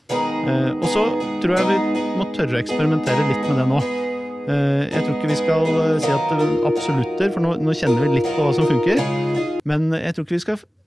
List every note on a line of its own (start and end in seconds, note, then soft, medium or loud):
0.09 0.83 G#2 medium
0.09 1.56 D#3 medium
0.09 0.82 G#3 medium
0.09 0.83 B3 medium
0.09 0.83 D#4 medium
0.09 0.84 G#4 medium
0.82 1.20 G#3 medium
0.82 1.21 B3 soft
0.82 1.20 D#4 medium
0.82 1.19 G#4 medium
1.20 1.56 G#3 soft
1.20 1.56 B3 soft
1.20 1.56 D#4 soft
1.20 1.57 G#4 soft
1.56 1.94 G#2 medium
1.56 1.94 D#3 medium
1.56 1.95 G#3 medium
1.56 1.95 B3 medium
1.56 1.94 D#4 medium
1.56 1.93 G#4 medium
1.95 2.71 G#3 soft
1.95 2.70 B3 soft
1.95 2.69 D#4 soft
1.95 2.68 G#4 soft
2.69 3.05 G#3 soft
2.69 3.06 B3 soft
2.69 3.06 D#4 soft
2.69 3.06 G#4 soft
3.06 3.43 G#2 medium
3.06 3.43 D#3 medium
3.06 3.43 G#3 medium
3.06 3.43 B3 medium
3.06 3.42 D#4 medium
3.06 3.42 G#4 medium
3.43 3.78 G#3 soft
3.43 3.79 B3 soft
3.43 3.81 D#4 soft
3.43 3.80 G#4 soft
3.80 4.91 G#3 medium
3.80 4.92 B3 medium
3.80 4.92 D#4 medium
3.80 4.90 G#4 medium
4.91 5.27 G#3 soft
4.91 5.28 B3 soft
4.91 5.29 D#4 soft
4.91 5.28 G#4 medium
5.28 5.65 G#3 medium
5.28 5.66 B3 medium
5.28 5.64 D#4 medium
5.28 5.64 G#4 medium
5.65 6.02 G#3 soft
5.65 6.02 B3 soft
5.65 6.02 D#4 soft
5.65 6.02 G#4 medium
6.02 6.39 D#3 medium
6.02 6.40 F#3 medium
6.02 6.40 D#4 medium
6.02 6.39 F4 medium
6.02 6.38 A#4 medium
6.39 6.75 D#4 soft
6.39 6.76 F4 medium
6.39 6.76 A#4 soft
6.75 7.87 F#3 medium
6.75 7.88 D#4 medium
6.75 7.87 F4 medium
6.75 7.85 A#4 medium
7.87 8.24 D#4 soft
7.87 8.25 F4 soft
7.87 8.24 A#4 medium
8.24 8.61 F#3 medium
8.24 8.62 D#4 medium
8.24 8.61 F4 medium
8.24 8.60 A#4 medium
8.61 8.97 D#4 soft
8.61 8.97 F4 soft
8.61 8.98 A#4 medium
8.97 9.35 C#3 medium
8.97 9.35 G#3 medium
8.97 9.36 D#4 medium
8.97 9.35 F4 medium
8.97 9.33 G#4 medium
9.35 9.60 D#4 soft
9.35 9.60 F4 soft
9.35 9.60 G#4 soft